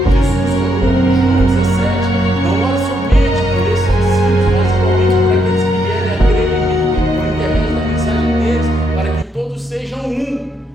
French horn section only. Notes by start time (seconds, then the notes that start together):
0.05 C#4
0.80 C4
1.56 A#3
2.33 C#4
3.11 A#4
3.85 G#4
4.64 F#4
5.41 A#4
6.17 F#4
6.94 D#4
7.71 A#3